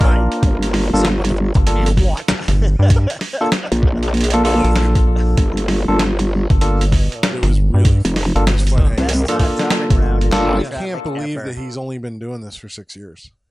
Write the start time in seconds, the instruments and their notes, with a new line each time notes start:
0.01 analog synth bass A#1, tine electric piano A#3 D4 F4 A#4, kick, closed hi-hat
0.32 closed hi-hat
0.43 wobble bass G1, kick, closed hi-hat
0.63 closed hi-hat
0.74 snare, open hi-hat
0.93 wobble bass G1, tine electric piano A#3 D4 F4 A4
1.05 snare, closed hi-hat
1.25 closed hi-hat
1.55 analog synth bass G1, kick, closed hi-hat
1.67 tine electric piano A#3 D4 F4 A4, closed hi-hat
1.86 closed hi-hat
1.97 kick, snare, open hi-hat
2.17 closed hi-hat
2.28 snare, closed hi-hat
2.48 analog synth bass G1, snare, closed hi-hat
2.79 analog synth bass G2
2.90 kick, closed hi-hat
3.10 closed hi-hat
3.21 snare, open hi-hat
3.41 tine electric piano A#3 D4 F4 A4
3.52 snare, closed hi-hat
3.72 wobble bass A#1, closed hi-hat
3.83 kick
4.03 closed hi-hat
4.14 closed hi-hat
4.17 closed hi-hat
4.21 closed hi-hat
4.24 closed hi-hat
4.30 closed hi-hat
4.34 tine electric piano A#3 D4 F4 A4, closed hi-hat
4.45 tine electric piano A#3 D4 F4 A4, open hi-hat
4.64 analog synth bass A#1, closed hi-hat
4.76 snare, closed hi-hat
4.95 kick, closed hi-hat
5.37 wobble bass G1, kick, closed hi-hat
5.57 closed hi-hat
5.68 snare, open hi-hat
5.88 wobble bass G1, tine electric piano A#3 D4 F4 A4
5.99 snare, closed hi-hat
6.19 closed hi-hat
6.50 analog synth bass G1, kick, closed hi-hat
6.61 tine electric piano A#3 D4 F4 A4, closed hi-hat
6.81 closed hi-hat
6.92 kick, snare, open hi-hat
7.12 closed hi-hat
7.23 snare, closed hi-hat
7.43 analog synth bass G1, snare, closed hi-hat
7.74 analog synth bass G2
7.85 kick, closed hi-hat
8.05 wobble bass F1, closed hi-hat
8.16 snare, open hi-hat
8.36 analog synth bass G1, tine electric piano A#3 D4 F4 A4, closed hi-hat
8.47 snare, closed hi-hat
8.67 closed hi-hat
8.78 kick
8.98 wobble bass C2, closed hi-hat
9.09 closed hi-hat
9.28 tine electric piano A#3 D4 F4 A4, closed hi-hat
9.39 tine electric piano A#3 D4 F4 A4, kick, open hi-hat
9.59 snare, closed hi-hat
9.70 snare, closed hi-hat
9.90 analog synth bass G1, kick, closed hi-hat
10.21 closed hi-hat
10.32 wobble bass G1, tine electric piano A#3 D4 F4 A4, snare, clap